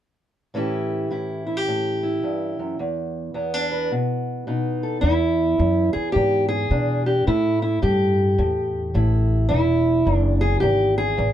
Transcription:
0.54 A2 E3 C#4 E4 G4
1.11 A2 E4
1.47 E4
1.57 G4
1.68 A2
2.03 E4
2.23 G2
2.59 F#2
2.79 E2
3.34 E2 B3
3.54 D4
3.72 B4
3.91 B2
4.47 B2 D#4
4.83 A4
5.01 E2 E4
5.58 E2 F#2
5.93 G#4, muted upright bass stroke
6.12 E2 G#2 G4
6.48 G#4
6.70 E2 B2 D4
7.06 G4
7.27 A2 E4
7.62 E4
7.82 G2 A2 G4
8.38 E2 A2
8.94 A1 A2 E4
9.49 E1 E2 E4
10.05 F#1 E2
10.16 D4
10.41 G#4
10.60 G#1 E2 G4
10.98 G#4
11.17 A1 E2

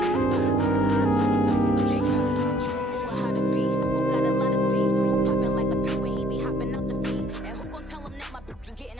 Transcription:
Already playing: F4 G#4
0.14 G2 D#3 G3 C4 C5
0.38 G#4
0.60 A#4
1.02 D#3 A#3 G#4
1.52 G4
1.98 D3 B3 D4 B4
3.10 C2 D#3 G3 D#4 C5

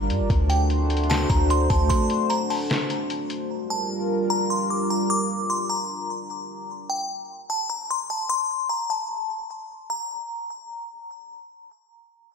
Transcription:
Already playing: G1 G3 D4 F4 A#4 A#5, downlifter
0.10 G2, closed hi-hat
0.20 G1
0.30 D2 A3 F#4 C5, kick, closed hi-hat
0.50 G5, closed hi-hat
0.70 closed hi-hat
0.90 closed hi-hat
0.97 closed hi-hat
1.03 closed hi-hat
1.10 A5, snare, closed hi-hat
1.30 D2 A#5, kick, closed hi-hat
1.50 C6, closed hi-hat
1.70 D2 A5, kick, closed hi-hat
1.89 C6, kick, closed hi-hat
2.10 closed hi-hat
2.30 A#5, closed hi-hat
2.50 A5, open hi-hat
2.70 snare, closed hi-hat
2.90 closed hi-hat
3.10 closed hi-hat
3.30 closed hi-hat
3.50 G3 F4 A#4
3.70 A5
4.30 A#5
4.50 C6
4.70 D6
4.90 A#5
5.10 D6
5.50 C6
5.70 A#5
6.90 G5
7.50 A5
7.70 A#5
7.91 C6
8.10 A5
8.29 C6
8.69 A#5
8.90 A5
9.90 A#5

